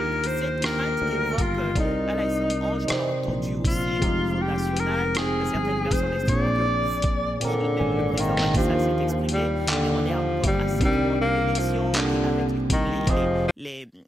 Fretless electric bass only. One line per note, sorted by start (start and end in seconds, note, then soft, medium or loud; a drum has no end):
0.00 0.96 D#2 medium
1.02 1.35 D2 medium
1.39 1.72 G1 medium
1.77 2.85 C2 medium
2.91 muted fretless electric bass stroke soft
3.28 3.99 A#1 medium
4.03 5.49 F1 medium
5.55 5.88 G1 medium
5.92 6.29 F1 medium
6.29 7.38 A#1 medium
7.43 muted fretless electric bass stroke soft
7.81 8.52 G#1 medium
8.55 10.40 D#2 loud
10.44 10.82 G1 medium
10.82 12.66 C2 loud
12.71 13.04 C2 medium
13.08 13.51 F1 loud